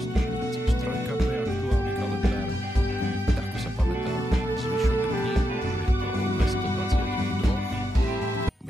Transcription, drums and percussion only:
0.01 high conga
0.14 kick, snare, closed hi-hat, muted conga
0.28 high conga
0.41 open hi-hat, low conga
0.67 kick, closed hi-hat, muted conga, low conga
0.93 open hi-hat, muted conga, high conga
1.07 high conga
1.20 kick, snare, closed hi-hat, muted conga
1.45 open hi-hat, muted conga, low conga
1.71 kick, closed hi-hat, muted conga
1.98 open hi-hat
2.10 high conga
2.23 kick, snare, closed hi-hat
2.36 high conga
2.49 open hi-hat, muted conga, low conga
2.75 kick, closed hi-hat, muted conga, low conga
3.01 open hi-hat, muted conga, high conga
3.14 high conga
3.27 kick, snare, closed hi-hat, muted conga
3.53 open hi-hat, low conga
3.80 kick, closed hi-hat, muted conga
4.05 open hi-hat, muted conga
4.18 high conga
4.30 kick, snare, closed hi-hat, muted conga
4.44 high conga
4.57 open hi-hat, low conga
4.83 kick, closed hi-hat, low conga
5.09 open hi-hat, muted conga, high conga
5.23 high conga
5.36 kick, snare, closed hi-hat, muted conga
5.61 open hi-hat, muted conga, low conga
5.88 kick, closed hi-hat, muted conga
6.13 open hi-hat, muted conga
6.26 high conga
6.40 kick, snare, closed hi-hat
6.53 high conga
6.66 open hi-hat, muted conga, low conga
6.92 kick, closed hi-hat, muted conga, low conga
7.17 open hi-hat, muted conga, high conga
7.31 high conga
7.44 kick, snare, closed hi-hat, muted conga
7.70 open hi-hat, muted conga, low conga
7.95 kick, crash, muted conga
8.21 open hi-hat, muted conga
8.35 high conga

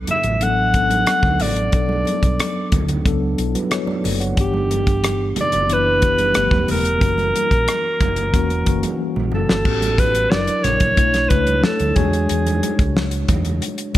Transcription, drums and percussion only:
0.07 closed hi-hat, muted conga, high conga, low conga
0.23 closed hi-hat, low conga
0.41 closed hi-hat, muted conga
0.74 kick, closed hi-hat, muted conga
0.90 closed hi-hat, high conga
1.07 cross-stick, closed hi-hat
1.23 kick, high conga
1.40 open hi-hat, low conga
1.56 closed hi-hat
1.72 kick, closed hi-hat
1.89 high conga
2.05 closed hi-hat, high conga
2.23 kick, closed hi-hat
2.39 cross-stick, closed hi-hat, muted conga, high conga
2.72 kick, closed hi-hat, high conga, low conga
2.88 closed hi-hat, low conga
3.06 kick, closed hi-hat
3.38 closed hi-hat, muted conga
3.55 closed hi-hat, high conga
3.71 cross-stick, closed hi-hat
3.87 high conga
4.04 open hi-hat, low conga
4.21 closed hi-hat
4.37 kick, closed hi-hat, muted conga
4.54 high conga
4.71 closed hi-hat, muted conga, high conga
4.87 kick, closed hi-hat
5.03 cross-stick, closed hi-hat, high conga
5.36 closed hi-hat, muted conga, high conga, low conga
5.52 closed hi-hat, low conga
5.70 closed hi-hat, muted conga
6.02 kick, closed hi-hat
6.18 closed hi-hat, high conga
6.34 cross-stick, closed hi-hat
6.51 kick, high conga
6.68 open hi-hat, muted conga, low conga
6.85 closed hi-hat
7.01 kick, closed hi-hat, muted conga
7.18 closed hi-hat, high conga
7.35 closed hi-hat, high conga
7.51 kick, closed hi-hat
7.68 cross-stick, closed hi-hat, muted conga, high conga
8.00 kick, closed hi-hat, muted conga, high conga, low conga
8.16 closed hi-hat, low conga
8.34 kick, closed hi-hat, muted conga
8.50 closed hi-hat
8.66 kick, closed hi-hat, muted conga
8.83 closed hi-hat, high conga
9.16 high conga
9.32 muted conga, low conga
9.49 snare
9.65 kick, crash, muted conga
9.82 closed hi-hat, high conga
9.98 kick, closed hi-hat, high conga
10.15 closed hi-hat
10.32 snare
10.47 closed hi-hat
10.64 snare, closed hi-hat, muted conga, high conga, low conga
10.80 kick, closed hi-hat, low conga
10.97 kick, closed hi-hat, muted conga
11.14 snare, closed hi-hat
11.30 kick, closed hi-hat, muted conga
11.47 closed hi-hat, high conga
11.64 snare
11.79 closed hi-hat, high conga
11.96 kick, closed hi-hat, muted conga, low conga
12.13 closed hi-hat
12.29 closed hi-hat, muted conga
12.47 closed hi-hat, high conga
12.63 closed hi-hat, muted conga, high conga
12.79 kick, closed hi-hat
12.96 snare, muted conga
13.11 closed hi-hat
13.28 kick, closed hi-hat, muted conga, high conga, low conga
13.45 closed hi-hat, low conga
13.61 closed hi-hat, muted conga
13.78 closed hi-hat
13.94 closed hi-hat, muted conga

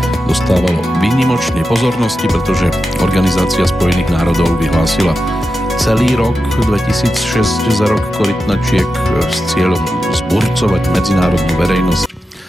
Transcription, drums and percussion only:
0.03 cabasa
0.14 kick, cabasa
0.30 cabasa
0.41 udu
0.56 kick, cabasa
0.68 finger snap, cabasa
0.84 cabasa
1.11 cabasa
1.22 cabasa
1.38 cabasa
1.48 kick
1.65 cabasa
1.76 finger snap, cabasa
1.92 cabasa
2.19 udu, cabasa
2.29 kick, open hi-hat, cabasa
2.46 cabasa
2.55 udu
2.73 open hi-hat, cabasa
2.84 finger snap, open hi-hat, cabasa
3.00 open hi-hat, cabasa
3.27 open hi-hat, cabasa
3.38 open hi-hat, cabasa
3.54 open hi-hat, cabasa
3.65 kick, udu
3.81 open hi-hat, cabasa
3.92 finger snap, open hi-hat, cabasa
4.08 kick, cabasa
4.35 cabasa
4.46 kick, open hi-hat, cabasa
4.63 cabasa
4.73 udu
4.89 open hi-hat, cabasa
5.00 finger snap, open hi-hat, cabasa
5.16 open hi-hat, cabasa
5.43 kick, open hi-hat, cabasa
5.54 open hi-hat, cabasa
5.70 open hi-hat, cabasa
5.81 kick
5.97 open hi-hat, cabasa
6.08 finger snap, open hi-hat, cabasa
6.25 cabasa
6.51 udu, cabasa
6.62 kick, open hi-hat, cabasa
6.79 cabasa
6.89 udu
7.05 open hi-hat, cabasa
7.16 finger snap, open hi-hat, cabasa
7.32 open hi-hat, cabasa
7.59 open hi-hat, cabasa
7.71 open hi-hat, cabasa
7.86 open hi-hat, cabasa
7.97 kick, udu
8.13 open hi-hat, cabasa
8.24 finger snap, open hi-hat, cabasa
8.40 kick, cabasa
8.68 cabasa
8.78 kick, open hi-hat, cabasa
8.95 cabasa
9.05 udu
9.21 open hi-hat, cabasa
9.33 finger snap, open hi-hat, cabasa
9.48 open hi-hat, cabasa
9.75 kick, open hi-hat, cabasa
9.86 open hi-hat, cabasa
10.03 open hi-hat, cabasa
10.14 kick
10.30 open hi-hat, cabasa
10.41 finger snap, open hi-hat, cabasa
10.57 cabasa
10.84 udu, cabasa
10.95 kick, open hi-hat, cabasa
11.11 cabasa
11.22 udu
11.38 open hi-hat, cabasa
11.49 finger snap, open hi-hat, cabasa
11.65 open hi-hat, cabasa
11.92 open hi-hat, cabasa

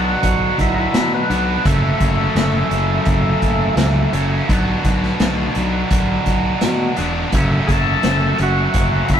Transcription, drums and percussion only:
0.23 kick, closed hi-hat
0.59 kick, closed hi-hat
0.94 snare, closed hi-hat
1.31 closed hi-hat
1.65 kick, closed hi-hat
2.00 kick, closed hi-hat
2.36 snare, closed hi-hat
2.71 closed hi-hat
3.05 kick, closed hi-hat
3.42 kick, closed hi-hat
3.77 snare, closed hi-hat
4.13 closed hi-hat
4.49 kick, closed hi-hat
4.85 kick, closed hi-hat
5.03 snare
5.20 snare, closed hi-hat
5.55 closed hi-hat
5.91 kick, closed hi-hat
6.26 kick, closed hi-hat
6.61 snare, closed hi-hat
6.97 closed hi-hat
7.32 kick, closed hi-hat
7.68 kick, closed hi-hat
8.03 snare, closed hi-hat
8.39 closed hi-hat
8.74 kick, closed hi-hat
9.08 kick, closed hi-hat

